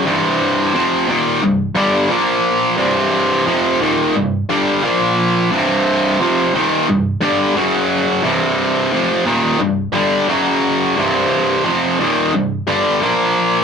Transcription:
\new Staff \with { instrumentName = "Distorted electric guitar" } { \clef bass \time 4/4 \key c \minor \tempo 4 = 88 <c, g, c>4 <f, c f>8 <ees, bes, ees>8 <c, g,>8 <g, d g>8 <bes, f bes>4 | <c, g, c>4 <f, c f>8 <ees, bes, ees>8 <c, g,>8 <g, d g>8 <bes, f bes>4 | <c, g, c>4 <f, c f>8 <ees, bes, ees>8 <c, g,>8 <g, d g>8 <fis, cis fis>4 | <c, g, c>4 <f, c f>8 <ees, bes, ees>8 <c, g,>8 <g, d g>8 <fis, cis fis>4 |
<c, g, c>4 <f, c f>8 <ees, bes, ees>8 <c, g,>8 <g, d g>8 <bes, f bes>4 | }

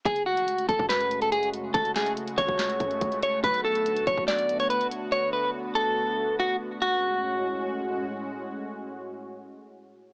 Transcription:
<<
  \new Staff \with { instrumentName = "Clean electric guitar" } { \time 4/4 \key fis \minor \tempo 4 = 142 gis'8 fis'4 a'8 b'8. a'16 gis'8 r8 | a'8 gis'8 r8 cis''2 cis''8 | b'8 a'4 cis''8 d''8. cis''16 b'8 r8 | cis''8 b'8 r8 a'4. fis'8 r8 |
fis'2. r4 | r1 | }
  \new Staff \with { instrumentName = "Analog synth pad" } { \time 4/4 \key fis \minor <cis gis a fis'>1~ | <cis gis a fis'>1 | <d b fis'>1~ | <d b fis'>1 |
<a, gis cis' fis'>1~ | <a, gis cis' fis'>1 | }
  \new Staff \with { instrumentName = "808-style bass" } { \clef bass \time 4/4 \key fis \minor fis,,8. a,,16 r8 fis,,16 fis,2~ fis,16 | fis,,4. cis,16 cis,8. fis,8 cis,8 r8 | b,,4. b,,16 b,,4~ b,,16 r4 | r1 |
r1 | r1 | }
  \new DrumStaff \with { instrumentName = "Drums" } \drummode { \time 4/4 <hh bd>16 hh8 hh16 hh16 hh16 <hh bd>16 bd16 <hc hh sn>16 hh16 hh16 hh16 hh16 hh16 hh8 | <hh bd>16 hh16 <hc sn>16 hh16 hh16 hh16 <hh bd>16 bd16 <hc hh sn>16 hh16 <hh bd>16 hh16 <hh bd>16 hh16 hh8 | <hh bd>16 hh8 hh16 hh16 hh16 <hh bd>16 bd16 <hc hh sn>16 hh16 hh16 hh16 hh16 hh16 hh8 | r4 r4 r4 r4 |
r4 r4 r4 r4 | r4 r4 r4 r4 | }
>>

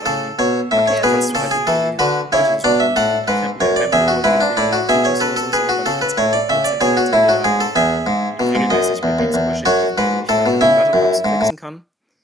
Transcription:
<<
  \new Staff \with { instrumentName = "Harpsichord" } { \time 12/8 \key a \major \tempo 4. = 63 << { a'8 cis''8 e''16 cis''16 b'8 a'16 gis'16 a'8 b'8 cis''8 d''16 e''16 fis''8 b'8 cis''16 d''16 | e''8 b'8 d''8 e''16 cis''16 b'16 a'16 gis'16 fis'16 a'16 b'16 cis''16 d''16 e''16 d''16 cis''4. | e''4. dis''4. cis''8 b'8 a'8 e''4. | } \\ { r4. gis'4. fis'8 e'8 d'8 a'4. | gis'16 fis'16 e'16 d'16 e'16 fis'16 gis'8 a'8 b'8 r4. gis'16 fis'16 e'16 fis'16 gis'16 a'16 | gis'2. fis'4. e'4. | } >> }
  \new Staff \with { instrumentName = "Harpsichord" } { \clef bass \time 12/8 \key a \major cis8 b,8 a,8 b,8 cis8 e8 d8 cis8 b,8 a,8 gis,8 fis,8 | e,8 gis,8 a,8 b,4. cis8 a,8 cis8 b,8 a,8 gis,8 | e,8 gis,8 b,16 gis,16 fis,8 e,16 dis,16 e,8 fis,8 gis,8 a,16 b,16 cis8 fis,8 gis,16 a,16 | }
>>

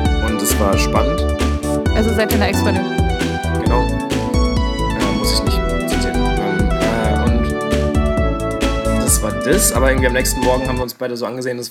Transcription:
<<
  \new Staff \with { instrumentName = "Analog synth lead" } { \time 4/4 \key e \dorian \tempo 4 = 133 fis''8 d''4 d''8 d''8 d''4 r8 | fis''4 r8 a''8 g''8. fis''16 g''8. r16 | a''4 r8 cis'''8 b''8. a''16 cis'''8. r16 | e''4 fis''8 g''8 fis''8. e''8 fis''8. |
d''4. e''4. e''8 e''8 | d''2 a''2 | }
  \new Staff \with { instrumentName = "Analog polysynth" } { \time 4/4 \key e \dorian <a d' fis' a' d''>8 <a d' fis' a' b'>8 <a d' fis' a' d''>8 <a d' fis' a' d''>8 <a d' fis' a' d''>8 <a d' fis' a' d''>8 <a d' fis' a' d''>8 <a d' fis' a' d''>8 | <b e' fis' g' b'>8 <b e' fis' g' d''>8 <b e' fis' g' b'>8 <b e' fis' g' b'>8 <b e' fis' g' cis''>8 <b e' fis' g' b'>8 <b e' fis' g' b'>8 <b e' fis' g' b'>8 | <b cis' e' a' b'>8 <b cis' e' a' cis''>8 <b cis' e' a' b'>8 <b cis' e' a' b'>8 <b cis' e' a' b'>8 <b cis' e' a' b'>8 <b cis' e' a' b'>8 <b cis' e' a' b'>8 | <b e' fis' g' b'>8 <b e' fis' g' d''>8 <b e' fis' g' b'>8 <b e' fis' g' b'>8 <b e' fis' g' a'>8 <b e' fis' g' b'>8 <b e' fis' g' b'>8 <a d' fis' a' d''>8~ |
<a d' fis' a' d''>8 <a d' fis' a' d''>8 <a d' fis' a' d''>8 <a d' fis' a' d''>8 <a cis' e' a' cis''>8 <a cis' e' a' cis''>8 <a cis' e' a' cis''>8 <a cis' e' a' cis''>8 | r1 | }
  \new Staff \with { instrumentName = "String machine" } { \time 4/4 \key e \dorian << { d'1 | <e e' g' b'>1 | <b cis'>1 | <e e' g' b'>2.~ <e e' g' b'>8 d'8~ |
d'2 <cis' e'>2 | <b g'>1 | } \\ { a1 | r1 | a1 | fis'2.~ fis'8 a8~ |
a1 | a1 | } >> }
  \new Staff \with { instrumentName = "Analog synth bass" } { \clef bass \time 4/4 \key e \dorian d,4 d,8 d,8. r16 d,8 d,8 d,8 | e,4 e,8 fis,8. r16 e,8 e,8 e,8 | a,,4 a,,8 b,,8. r16 a,,8 a,,8 a,,8 | e,,4 e,,8 g,,8. r16 e,,8 e,,8 d,8~ |
d,4 d,8 d,8 a,,8 a,,8 a,,8 a,,8 | g,,4 g,,8 a,,8. r16 g,,8 g,,8 g,,8 | }
  \new DrumStaff \with { instrumentName = "Drums" } \drummode { \time 4/4 <hh bd>8 hh16 hh16 <hc hh sn>8 <hh bd>16 hh16 <hh bd>8 hh16 hh16 <hc hh sn>8 hho16 hh16 | <hh bd>8 hh16 hh16 <hc hh sn>8 hh16 hh16 hh8 <hh bd>16 hh16 <hc hh sn>8 hh16 hh16 | <hh bd>8 hh16 hh16 <hc hh sn>8 <hh bd>16 hh16 <hh bd>8 hh16 hh16 <hc hh sn>8 hh16 hh16 | <hh bd>8 hh16 hh16 <hc hh sn>8 hh16 hh16 hh8 <hh bd>16 hh16 <hc hh sn>8 hh16 hh16 |
<hh bd>8 hh16 hh16 <hc hh sn>8 <hh bd>16 hh16 <hh bd>8 hh16 hh16 <hc hh sn>8 hho16 hh16 | <hh bd>16 hh16 hh16 hh16 <hh sn>16 hh16 <hh bd>16 hh16 <hh bd>16 hh16 hh16 hh16 <hh sn>16 hh16 hh16 hh16 | }
>>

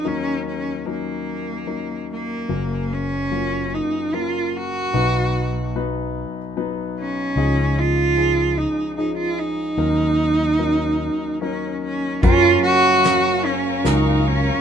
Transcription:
<<
  \new Staff \with { instrumentName = "String section" } { \time 3/4 \key fis \major \tempo 4 = 74 r2. | r2. | r2. | r2. |
r2. | <ais' eis'' ais'' cis'''>2. | }
  \new Staff \with { instrumentName = "Cello" } { \time 3/4 \key fis \major cis'8 cis'8 ais4. ais8~ | ais8 cis'4 dis'8 eis'8 fis'8~ | fis'4 r4. cis'8~ | cis'8 eis'4 dis'8 dis'16 eis'16 dis'8~ |
dis'2 cis'8 cis'8 | eis'8 fis'4 cis'8 dis'8 cis'8 | }
  \new Staff \with { instrumentName = "Grand piano" } { \time 3/4 \key fis \major <fis cis' dis' ais'>8. r16 <fis cis' dis' ais'>8. r16 <fis cis' dis' ais'>8. r16 | <fis ais cis' ais'>8. r16 <fis ais cis' eis'>8. r16 <fis ais cis' ais'>8. r16 | <fis b dis' b'>8. r16 <fis b dis' b'>8. r16 <fis b dis' b'>8. r16 | <eis cis' dis' gis'>8. r16 <eis cis' dis' gis'>8. r16 <eis cis' dis' gis'>8. r16 |
<fis cis' dis' ais'>8. r16 <fis cis' dis' ais'>8. r16 <fis cis' dis' ais'>8. r16 | <fis cis' eis' ais'>8. r16 <fis cis' ais' eis''>8. r16 <fis cis' eis' ais'>8. r16 | }
  \new Staff \with { instrumentName = "Grand piano" } { \clef bass \time 3/4 \key fis \major <dis, dis>2. | <fis,, fis,>2. | <b,, b,>2. | <cis, cis>2. |
<dis, dis>2. | <fis,, fis,>2. | }
  \new Staff \with { instrumentName = "Pedal steel guitar" } { \time 3/4 \key fis \major r2. | r2. | r2. | r2. |
r2. | cis'2. | }
  \new Staff \with { instrumentName = "Fretless electric bass" } { \clef bass \time 3/4 \key fis \major r2. | fis,,2 r4 | b,,2 r4 | cis,2 r4 |
dis,2 r4 | fis,8 r4. cis,4 | }
  \new DrumStaff \with { instrumentName = "Drums" } \drummode { \time 3/4 r4 r4 r4 | r4 r4 r4 | r4 r4 r4 | r4 r4 r4 |
r4 r4 r4 | <hh bd>4 <hh sn>4 <hh sn>4 | }
>>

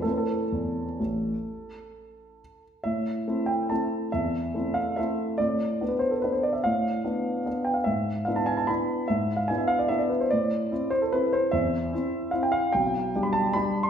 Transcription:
\new Staff \with { instrumentName = "Grand piano" } { \time 3/4 \key a \minor \tempo 4 = 145 << { \tuplet 3/2 { a'16 b'16 a'4~ } a'2~ | a'2~ a'8 r8 | e''4. g''8 a''4 | e''4. f''8 e''4 |
d''4~ d''16 b'16 c''16 a'16 b'16 c''16 d''16 e''16 | f''2~ f''8 g''16 f''16 | e''4 f''16 a''16 gis''16 a''16 b''4 | e''8. f''16 gis''16 e''16 f''16 d''16 e''16 d''16 b'16 c''16 |
d''4. c''16 a'16 b'8 c''8 | e''2 f''16 g''16 f''8 | g''4~ g''16 b''16 a''8 b''8. c'''16 | } \\ { <a, c' e'>4 e,4 a,,4 | r2. | a,4 <a c' e'>4 <a c' e'>4 | e,4 <a c' e'>4 <a c' e'>4 |
a,4 <b d'>4 <b d'>4 | a,4 <b d'>4 <b d'>4 | gis,4 <b d' e'>4 <b d' e'>4 | gis,4 <b d' e'>4 <b d' e'>4 |
a,4 <c' e'>4 <c' e'>4 | e,4 <c' e'>4 <c' e'>4 | b,,4 <g d' g'>4 <g d' g'>4 | } >> }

